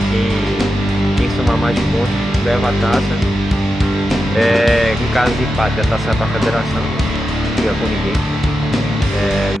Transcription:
Already playing: G2 D3 G3 D4 A4
0.01 G1 G2 D3 G3, crash
0.30 G1 G2 D3 G3, crash
0.45 snare
0.59 G1 G2 D3 G3, snare, crash
0.88 G1 G2 D3 G3, crash
1.17 D1 G2 D3 G3, kick, crash
1.47 D2 G2 D3 G3, kick, crash
1.75 D1 G2 D3 G3, snare, crash
2.04 A#1 G2, crash
2.08 D3 G3
2.34 G1 G2 D3 G3, kick, crash
2.62 G1 G2 D3 G3, crash
2.79 snare
2.91 G1 G2 D3, snare, crash
2.96 G3
3.22 G1 G2 D3 G3, kick, crash
3.51 G2 D3 G3, kick, crash
3.80 G2 D3 G3, kick, crash
4.08 F1 G2 D3 G3, snare, crash
4.37 G2 D3 G3, snare
4.54 snare
4.67 D1 D2 A2 D3 E5, kick, splash, crash
4.95 D1 D2 A2 D3, crash
5.12 snare
5.24 D1 D2 A2 D3, snare, crash
5.53 D1 D2 A2 D3, crash
5.83 A1 D2 A2 D3, kick, crash
6.12 A1 D2 A2 D3, kick, crash
6.41 A1 D2 A2 D3, snare, crash
6.69 F1 D2 A2 D3, crash
6.99 D1 D2 A2 D3, kick, crash
7.27 D1 D2 A2 D3, crash
7.44 snare
7.56 D1 D2 A2 D3, snare, crash
7.85 D1 D2 A2 D3, crash
8.14 D2 A2 D3, kick, crash
8.43 D2 A2 D3, kick, crash
8.72 A1 D2 A2 D3, snare, crash
9.01 G1 G2 D3 G3, kick, crash
9.30 G1 G2 D3 G3, crash

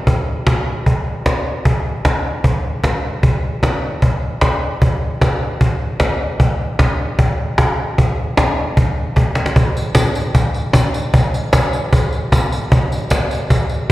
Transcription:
0.07 cajon bass
0.47 cajon bass, cajon slap
0.86 cajon bass
1.26 cajon bass, cajon slap
1.65 cajon bass
2.05 cajon bass, cajon slap
2.44 cajon bass
2.84 cajon bass, cajon slap
3.23 cajon bass
3.63 cajon bass, cajon slap
4.02 cajon bass
4.41 cajon bass, cajon slap
4.82 cajon bass
5.21 cajon bass, cajon slap
5.61 cajon bass
6.00 cajon bass, cajon slap
6.40 cajon bass
6.79 cajon bass, cajon slap
7.19 cajon bass
7.58 cajon bass, cajon slap
7.98 cajon bass
8.37 cajon bass, cajon slap
8.77 cajon bass
9.16 cajon bass, cajon slap
9.35 cajon slap
9.46 cajon slap
9.56 cajon bass, tambourine
9.77 tambourine
9.95 cajon bass, cajon slap, tambourine
10.15 tambourine
10.35 cajon bass, tambourine
10.54 tambourine
10.73 cajon bass, cajon slap, tambourine
10.94 tambourine
11.14 cajon bass, tambourine
11.34 tambourine
11.53 cajon bass, cajon slap, tambourine
11.73 tambourine
11.93 cajon bass, tambourine
12.12 tambourine
12.32 cajon bass, cajon slap, tambourine
12.52 tambourine
12.72 cajon bass, tambourine
12.92 tambourine
13.10 cajon bass, cajon slap, tambourine
13.31 tambourine
13.50 cajon bass, tambourine
13.70 tambourine

